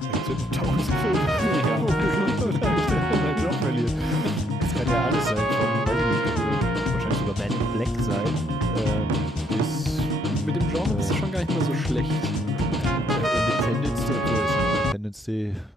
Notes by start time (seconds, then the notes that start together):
0.01 C3 C#4 F4 C5, closed hi-hat, shekere
0.13 D#3 G#3 C#4 F4 C5, snare, closed hi-hat, high conga, shekere
0.26 A#1 D#3, snare, shekere
0.38 closed hi-hat, shekere
0.51 C#3 C#4 F4 C5, high conga
0.62 C#2 F3 G#3 C#4, kick, snare, closed hi-hat, low conga, shekere
0.66 F4 C5
0.77 snare, closed hi-hat
0.88 D#2 C3 F#3 C#4 F4 F#4 A#4, muted clean electric guitar stroke, kick, crash, shekere
1.03 C#4 F4 A#4
1.13 C#3 C#4 D#4 F4 G#4, muted clean electric guitar stroke, snare, closed hi-hat, high conga, shekere
1.17 A#4
1.27 A#4 D#5, snare, closed hi-hat
1.38 D#2 F#4 C#5, closed hi-hat, shekere
1.51 C3 F4 A#4, snare, closed hi-hat, high conga
1.63 D#3 F#3 C#4 G#4 C#5, closed hi-hat, high conga, low conga, shekere
1.67 F4 A#4
1.76 C#3, closed hi-hat
1.87 D#3 F#4 A#4, kick, closed hi-hat, shekere
2.01 C3 C#4 F4 A#4, kick, closed hi-hat
2.13 D#3 C#4 F4 A#4, muted clean electric guitar stroke, closed hi-hat, high conga, shekere
2.26 G#2 D#3, snare
2.37 closed hi-hat, high conga, shekere
2.50 C#3 C#4 F4 A#4
2.63 D#2 F3 F#3 C#4 D#4 F4 G#4 A#4, kick, closed hi-hat, high conga, low conga, shekere
2.76 snare, closed hi-hat, high conga
2.87 D#2 C3 C#4 F#4, kick, closed hi-hat, shekere
3.01 C#4 F4 A#4, closed hi-hat
3.12 C#3 F#3 C#4 F4 A#4, snare, closed hi-hat, high conga, shekere
3.37 D#2, closed hi-hat, shekere
3.50 C3 F4 A#4, snare, closed hi-hat, high conga
3.62 D#3 F#3 C#4 F4 A#4, closed hi-hat, high conga, low conga, shekere
3.76 snare
3.87 D#3, kick, closed hi-hat, shekere
4.01 C#4 F4 A#4, kick
4.11 D#3 F#3 C#4 F4 A#4, closed hi-hat, high conga, shekere
4.24 G#2 D#3, snare
4.37 closed hi-hat, high conga, shekere
4.49 C#3 C#4 F4 A#4, closed hi-hat
4.60 D#2 F3 F#3 C#4 F4 A#4, kick, closed hi-hat, low conga, shekere
4.74 snare, closed hi-hat
4.86 A#1 C3 G#3 C#4 F4 C5, kick, closed hi-hat, shekere
5.01 C#4 F4 C5
5.11 C#3 G#3 C#4 D#4 F4 G#4 C5, snare, closed hi-hat, high conga, shekere
5.24 A#4 D#5, snare, closed hi-hat
5.36 A#1 G#4 C#5, closed hi-hat, shekere
5.49 C3 C#4 F4 C5, snare, closed hi-hat
5.61 A#2 G#3 C#4 F4 C5, closed hi-hat, high conga, low conga, shekere
5.74 C#3, closed hi-hat
5.86 A#2 F4 A#4, kick, closed hi-hat, shekere
5.99 C#4 F4 C5, kick, closed hi-hat
6.10 D#3 G#3 C#4 F4 C5, snare, closed hi-hat, high conga, shekere
6.23 D#2 D#3, snare
6.36 C#4 G#4, closed hi-hat, high conga, shekere
6.49 C#3 C#4 F4 C5, snare
6.61 A#1 F3 G#3 C#4 F4 A#4 C5, kick, closed hi-hat, high conga, low conga, shekere
6.74 snare, closed hi-hat
6.85 A#1 C3, kick, closed hi-hat, shekere
7.00 C#4 F4 C5, closed hi-hat
7.10 C#3 G#3 C#4 F4 C5, snare, closed hi-hat, high conga, shekere
7.25 snare
7.36 A#1, snare, closed hi-hat, shekere
7.48 C3 C#4 F4 C5, muted fingered electric bass stroke, snare, closed hi-hat, high conga
7.60 A#2 G#3 C#4 F4 C5, kick, open hi-hat, high conga, low conga, shekere
7.73 muted clean electric guitar stroke
7.85 A#2, kick, closed hi-hat, shekere
7.98 C3 C#4 C5, muted clean electric guitar stroke, kick, low conga
8.10 G#3 C#4 F4 C5, muted clean electric guitar stroke, snare, closed hi-hat, high conga, shekere
8.24 D#2 D#3, snare
8.34 closed hi-hat, high conga, shekere
8.49 C#3 C#4 F4 C5, closed hi-hat
8.61 A#1 F3 C#4 F4 C5, kick, closed hi-hat, low conga, shekere
8.75 snare, closed hi-hat
8.85 D#2 C3 F#3 C#4 F4 A#4, kick, closed hi-hat, shekere
8.98 C#4 F4 A#4, high conga
9.10 C#3 F#3 C#4 F4 A#4, snare, closed hi-hat, high conga, shekere
9.25 snare, closed hi-hat
9.35 D#2, snare, closed hi-hat, shekere
9.49 C3 C#4 F4 A#4, snare, closed hi-hat
9.59 D#3 F#3 C#4 F4 A#4, closed hi-hat, high conga, low conga, shekere
9.74 C#3, closed hi-hat
9.86 D#3, kick, closed hi-hat, shekere
9.98 C3 C#4 F4 A#4, kick, snare, closed hi-hat, low conga
10.10 D#3 F#3 C#4 F4 A#4, closed hi-hat, high conga, shekere
10.23 G#2 D#3, snare
10.35 closed hi-hat, high conga, shekere
10.49 C#3 C#4 F4 A#4
10.60 D#2 F3 F#3 C#4 F4 A#4, kick, closed hi-hat, low conga, shekere
10.73 snare, closed hi-hat
10.85 D#2 C3, kick, closed hi-hat, shekere
10.98 C#4 F4 A#4, closed hi-hat, high conga
11.10 C#3 F#3 C#4 A#4, muted clean electric guitar stroke, snare, closed hi-hat, high conga, shekere
11.23 snare
11.35 D#2, closed hi-hat, shekere
11.48 C3 C#4 F4 A#4, muted fingered electric bass stroke, snare, closed hi-hat
11.60 D#3 F#3 C#4 F4 A#4, closed hi-hat, high conga, low conga, shekere
11.73 C#3
11.85 D#3, kick, snare, closed hi-hat, shekere
11.98 C3 C#4 F4 A#4, kick
12.09 D#3 F#3 C#4 F4 A#4, snare, closed hi-hat, high conga, shekere
12.23 G#2 D#3, snare
12.34 closed hi-hat, high conga, shekere
12.47 C#3 C#4 F4, closed hi-hat
12.58 D#2 F3 F#3 C#4 F4 A#4, kick, snare, closed hi-hat, high conga, low conga, shekere
12.71 snare, closed hi-hat, high conga
12.83 A#1 C3 G#3 C#4 F4 C5, kick, closed hi-hat, shekere
12.97 C#4 F4 C5, high conga
13.08 C#3 G#3 C#4 D#4 F4 G#4, snare, closed hi-hat, high conga, shekere
13.12 C5
13.23 A#4 D#5, closed hi-hat
13.35 A#1, closed hi-hat, shekere
13.46 C3 C#4 F4, muted clean electric guitar stroke, snare, closed hi-hat
13.59 A#2 G#3 C#4 F4 G#4 C5 C#5, closed hi-hat, high conga, low conga, shekere
13.72 C#3 G#4 C#5, closed hi-hat
13.85 A#2, kick, closed hi-hat, shekere
13.97 C3 F4, muted clean electric guitar stroke, kick, snare, closed hi-hat
14.08 D#3 G#3 C#4 F4, muted clean electric guitar stroke, closed hi-hat, high conga, shekere
14.12 snare
14.23 D#2 D#3, snare
14.33 closed hi-hat, high conga, shekere
14.48 C#3 C#4 F4 C5, snare
14.58 A#1 F3 G#3 C#4 F4 C5, kick, closed hi-hat, low conga, shekere
14.72 snare, closed hi-hat, high conga
14.84 A#1 C3, kick, closed hi-hat, shekere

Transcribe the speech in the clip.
Da gibt's ja nur tausend Filme, ja. wo ein Regierungsangestellter seinen Job verliert. Das kann ja alles sein von, weiß ich nicht, könnte wahrscheinlich sogar Man in Black sein, ähm, bis mit dem Genre äh, bist du äh, schon gar nicht mal so schlecht. Äh, Man in Black. Äh, Independence Day, obwohl es in Independence Day.